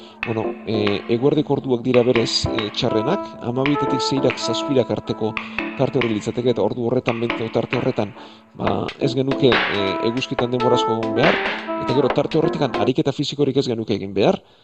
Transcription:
Already playing: ambient pad A3
0.23 finger snap
0.44 tine electric piano G3 B3 F4
0.74 tine electric piano G3 B3 F4
0.87 finger snap
1.94 finger snap
2.16 tine electric piano G3 C4 E4, finger snap
2.46 tine electric piano G3 C4 E4
2.59 finger snap
2.88 duduk E4
3.66 finger snap
3.74 duduk A4
3.87 tine electric piano G3 C4 E4
4.17 tine electric piano G3 C4 E4
4.30 finger snap
4.39 duduk E4
5.37 finger snap
5.59 tine electric piano F#3 D4 E4, finger snap
6.01 finger snap
7.09 finger snap
7.30 tine electric piano F#3 D4 E4, finger snap
7.73 finger snap
8.67 ambient pad A3, kick
8.88 closed hi-hat
9.01 tine electric piano A3 C4 E4
9.31 tine electric piano A3 C4 E4, kick, closed hi-hat
9.53 snare
9.74 duduk E4, closed hi-hat
9.87 closed hi-hat
10.17 open hi-hat
10.39 kick
10.60 duduk A4, closed hi-hat
10.73 tine electric piano A3 C4 E4
11.03 tine electric piano A3 C4 E4, open hi-hat
11.16 duduk G4
11.24 snare
11.46 kick, snare, closed hi-hat
11.59 closed hi-hat
11.67 duduk E4
11.89 open hi-hat
12.10 kick
12.31 closed hi-hat
12.44 tine electric piano G3 B3 F4
12.74 tine electric piano G3 B3 F4, kick, closed hi-hat

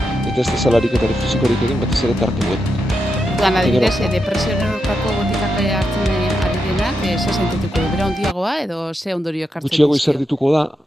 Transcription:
Already playing: analog synth pad C3 G3 C4 D#4
0.00 distorted electric guitar C2 G2, lead electric guitar G5
0.09 picked electric bass C1, distorted electric guitar C2 G2
0.23 ride
0.45 picked electric bass D#1, distorted electric guitar D#2 A#2, snare, ride
0.57 picked electric bass C1, distorted electric guitar C2 G2
0.71 lead electric guitar C5, ride
0.94 picked electric bass C1, distorted electric guitar C2 G2 C3, kick, ride
1.20 ride
1.30 picked electric bass C1, distorted electric guitar C2 G2
1.43 picked electric bass G1, distorted electric guitar G2 D3 G3, snare, ride
1.66 picked electric bass C1, distorted electric guitar C2 G2, ride
1.79 picked electric bass C1, distorted electric guitar C2 G2
1.92 picked electric bass F#1, distorted electric guitar F#2 C#3, kick, ride
2.03 picked electric bass C1, distorted electric guitar C2 G2
2.15 picked electric bass C1, distorted electric guitar C2 G2, ride
2.40 picked electric bass F1, distorted electric guitar F2 C3, snare, ride
2.52 picked electric bass C1, distorted electric guitar C2 G2
2.64 picked electric bass C1, distorted electric guitar C2 G2, ride
2.76 picked electric bass C1, distorted electric guitar C2 G2
2.89 picked electric bass C1, distorted electric guitar C2 G2 C3, lead electric guitar D#5, kick, crash
3.13 picked electric bass C1, distorted electric guitar C2 G2, ride
3.18 lead electric guitar F5
3.25 picked electric bass C1, distorted electric guitar C2 G2
3.38 picked electric bass A#1, distorted electric guitar A#2 F3 A#3, snare, ride
3.62 picked electric bass C1, distorted electric guitar C2 G2, lead electric guitar D#5, ride
3.75 muted distorted electric guitar stroke, muted picked electric bass stroke
3.86 picked electric bass C1, distorted electric guitar C2 G2, lead electric guitar D#5, kick, ride
3.99 picked electric bass C1, distorted electric guitar C2 G2
4.11 ride
4.24 lead electric guitar D5
4.34 picked electric bass D#1, distorted electric guitar D#2 A#2, snare, ride
4.47 picked electric bass C1, distorted electric guitar C2 G2
4.60 lead electric guitar C5, ride
4.83 picked electric bass C1, distorted electric guitar C2 G2 C3, kick, ride
5.08 lead electric guitar F5, ride
5.21 picked electric bass C1, distorted electric guitar C2 G2
5.33 picked electric bass G1, distorted electric guitar G2 D3 G3, snare, ride
5.57 picked electric bass C1, distorted electric guitar C2 G2, lead electric guitar D#5, ride
5.69 picked electric bass C1, distorted electric guitar C2 G2
5.81 picked electric bass A#1, distorted electric guitar A#2 F3 A#3, kick, ride
6.05 picked electric bass G1, distorted electric guitar G2 D3 G3, kick, ride
6.29 picked electric bass C1, distorted electric guitar C2 G2, snare, ride
6.41 picked electric bass D#1, distorted electric guitar D#2 A#2, kick
6.53 picked electric bass C1, distorted electric guitar C2 G2, ride
6.67 picked electric bass D#1, distorted electric guitar D#2 A#2
6.78 picked electric bass C1, distorted electric guitar C2 G2 C3, lead electric guitar D#5, kick, crash
7.02 picked electric bass C1, distorted electric guitar C2 G2, lead electric guitar F5, ride
7.13 picked electric bass C1, distorted electric guitar C2 G2
7.25 picked electric bass A#1, distorted electric guitar A#2 F3 A#3, snare, ride
7.51 picked electric bass C1, distorted electric guitar C2 G2, ride
7.63 muted distorted electric guitar stroke, muted picked electric bass stroke
7.74 picked electric bass C1, distorted electric guitar C2 G2, lead electric guitar G5, kick, ride
7.86 picked electric bass C1, distorted electric guitar C2 G2
8.00 ride
8.23 picked electric bass D#1, distorted electric guitar D#2 A#2, snare, ride

